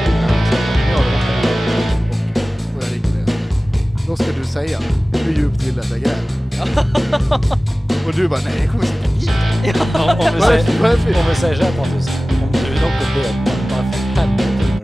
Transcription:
<<
  \new Staff \with { instrumentName = "Tonewheel organ" } { \time 4/4 \key a \minor \tempo 4 = 130 <a e' a'>2 <b fis' cis''>4 <a e' a'>4 | r1 | r1 | r1 |
r1 | r1 | r1 | r1 | }
  \new Staff \with { instrumentName = "Distorted electric guitar" } { \clef bass \time 4/4 \key a \minor <a, e>8 <a, e a>8 <b, fis b>8 <c g c'>8 <b, fis b>4 <a, e a>4 | r1 | r1 | r1 |
r1 | <a, e a>8 <a, e>8 <a, e>8 <a, e>8 <a, e>8 <a, e>8 <a, e>8 <a, e>8 | <f, c f>8 <f, c>8 <f, c>8 <f, c>8 <f, c>8 <f, c>8 <f, c>8 <c g c'>8 | <c g c'>8 <c g>8 <c g>8 <c g>8 <c g>8 <c g>8 <c g>8 <c g>8 | }
  \new Staff \with { instrumentName = "Picked electric bass" } { \clef bass \time 4/4 \key a \minor a,,8 a,,8 b,,8 c,8 b,,4 a,,4 | a,,8 a,,8 g,,8 a,,8 a,,8 a,,8 a,,8 g,,8 | f,,8 f,,8 f,,8 f,,8 f,,8 f,,8 d,8 c,8 | c,8 c,8 bes,,8 c,8 c,8 c,8 c,8 c,8 |
g,,8 g,,8 g,,8 g,,8 g,,8 g,,8 g,,8 g,,8 | a,,8 a,,8 g,,8 a,,8 a,,8 a,,8 a,,8 e,,8 | f,,8 f,,8 f,,8 f,,8 f,,8 f,,8 f,,8 c,8 | c,8 c,8 bes,,8 c,8 c,8 c,8 c,8 a,,8 | }
  \new DrumStaff \with { instrumentName = "Drums" } \drummode { \time 4/4 <cymc bd>8 <cymc bd>8 <cymc sn>8 <cymc bd>8 <cymc bd>8 cymc8 <cymc sn>8 sn16 sn16 | <hh bd>8 hh8 <hh sn>8 hh8 hh8 <hh bd>8 <hh sn>8 <hh bd>8 | <hh bd>8 hh8 <hh sn>8 hh8 hh16 sn16 <hh bd>8 <hh sn>8 <hh bd>8 | hh8 hh8 <hh sn>8 hh8 hh16 sn16 <hh bd>8 <hh sn>8 <hh bd>8 |
<hh bd>8 hh8 <hh sn>8 hh8 hh16 sn16 <hh bd>8 <hh sn>8 <hh bd>8 | <hh bd>8 hh8 <hh sn>8 hh8 hh8 <hh bd>8 <hh sn>8 <hh bd>8 | <hh bd>8 hh8 <hh sn>8 hh8 hh8 <hh bd>8 <hh sn>8 <hh bd>8 | hh8 hh8 <hh sn>8 hh8 hh8 <hh bd>8 <hh sn>8 <hh bd>8 | }
>>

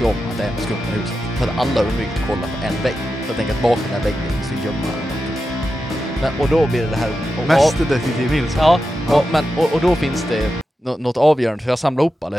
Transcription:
<<
  \new Staff \with { instrumentName = "Steel-string acoustic guitar" } { \time 4/4 \key bes \lydian \tempo 4 = 113 <bes, d f bes d' bes'>8 <f bes d' bes'>8 <bes, d f bes d' bes'>8. <f bes d' bes'>8 <f bes d' bes'>16 <f bes d' bes'>8 <bes, d f bes d' bes'>8 <f bes d' bes'>16 <f bes d' bes'>16 | <c g c' e' c''>8 <g c' e' c''>8 <c g c' e' c''>8. <c' e' c''>8 <c' e' c''>16 <g c' e' c''>8 <c g c' e' c''>8 <g c' e' c''>16 <c' e' c''>16 | <c g c' e' c''>8 <g c' e' c''>8 <c g c' e' c''>8. <c' e' c''>8 <c' e' c''>16 <g c' e' c''>8 <c g c' e' c''>8 <g c' e' c''>16 <c' e' c''>16 | <bes, d f bes d' bes'>8 <f bes d' bes'>8 <bes, d f bes d' bes'>8. <f bes d' bes'>8 <f bes d' bes'>16 <f bes d' bes'>8 <bes, d f bes d' bes'>8 <f bes d' bes'>16 <f bes d' bes'>16 |
<bes, d f bes d' bes'>8 <f bes d' bes'>8 <bes, d f bes d' bes'>8. <f bes d' bes'>8 <f bes d' bes'>16 <f bes d' bes'>8 <bes, d f bes d' bes'>8 <f bes d' bes'>16 <f bes d' bes'>16 | }
  \new Staff \with { instrumentName = "Overdriven electric guitar" } { \time 4/4 \key bes \lydian <bes, d bes f'>8 f'8 d'8 bes8 f'8 bes8 d8 bes8 | c8 e'8 c'8 g8 e'8 g8 e8 g8 | c8 e'8 c'8 g8 e'8 g8 e8 g8 | bes,8 f'8 d'8 bes8 f'8 bes8 d8 bes8 |
bes,8 f'8 d'8 bes8 f'8 bes8 d8 bes8 | }
  \new Staff \with { instrumentName = "Overdriven electric guitar" } { \time 4/4 \key bes \lydian <bes, f bes f'>4 bes8 f'8 bes8 f8 f'8 bes8 | c4 c'8 e'8 c'8 g8 e'8 c'8 | c4 c'8 e'8 c'8 g8 e'8 c'8 | bes,4 bes8 d'8 bes8 f8 d'8 bes8 |
bes,4 bes8 d'8 bes8 f8 d'8 bes8 | }
  \new Staff \with { instrumentName = "Fingered electric bass" } { \clef bass \time 4/4 \key bes \lydian bes,8 r16 g,,8 r16 bes,,8 r16 bes,,16 e,8 d,8 c,8 | c,8. a,,8. c,8 r16 c,8 r16 c8 r16 a,,16 | c8 r16 a,,8 r16 c,8 r16 c,16 r16 c,8 r16 c,8 | bes,,8. g,,8. bes,,8 r16 bes,,8 r16 bes,8 r16 g,,16 |
bes,8 r16 g,,8 r16 bes,,8 r16 bes,,16 r16 bes,,8 r16 bes,,8 | }
  \new DrumStaff \with { instrumentName = "Drums" } \drummode { \time 4/4 <hh bd>8 hh8 <hh sn>8 hh8 hh8 <hh bd>8 <hh sn>8 <hh bd>8 | <hh bd>8 hh8 <hh sn>8 hh8 hh8 <hh bd sn>8 <hh sn>8 <hh bd>8 | <hh bd>8 hh8 <hh sn>8 hh8 hh8 <hh bd>8 <hh sn>8 <hh bd>8 | <hh bd>8 hh8 <hh sn>8 hh8 hh8 <hh bd>8 <hh sn>8 <hh bd>8 |
<hh bd>8 hh8 <hh sn>8 hh8 hh8 <hh bd>8 <hh sn>8 <hh bd>8 | }
>>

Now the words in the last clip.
ju om att det är något skumt med huset. För att alla har undvikit att kolla på en vägg. Så jag tänker att bakom den väggen finns det ju gömma eller någonting. Men, och då blir det det här... Mästerdetektiv Nilsson. Ja, Ja. Och, men, och, och då finns det nå- något avgörande, för jag samlar ihop alla